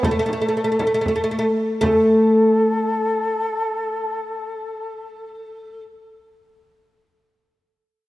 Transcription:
0.03 oud A3, ney A4, frame drum
0.11 oud A3
0.19 oud A3
0.26 oud A3, frame drum
0.33 oud A3
0.42 oud A3
0.48 oud A3
0.57 oud A3
0.64 oud A3
0.72 oud A3
0.79 oud A3, frame drum
0.87 oud A3
0.94 oud A3
1.01 oud A3
1.06 oud A3, frame drum
1.16 oud A3
1.24 oud A3
1.31 oud A3
1.39 oud A3
1.81 oud A3, ney G#4, frame drum
1.95 ney A4

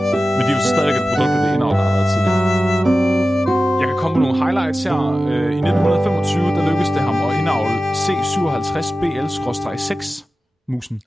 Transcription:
Already playing: nylon-string guitar G2 B3, harmonica D5
0.13 nylon-string guitar G4, harmonica E5
0.65 nylon-string guitar B3
1.17 nylon-string guitar D3, harmonica F#5
1.69 nylon-string guitar G2, harmonica E5
2.26 nylon-string guitar F#3
2.84 nylon-string guitar C4, harmonica D5
3.46 nylon-string guitar F#4, harmonica C5
4.15 nylon-string guitar C4
4.90 nylon-string guitar D3
5.60 nylon-string guitar G2, harmonica G4
5.67 nylon-string guitar D3
5.71 nylon-string guitar B3
5.76 nylon-string guitar D4
5.80 nylon-string guitar G4
5.84 nylon-string guitar B4

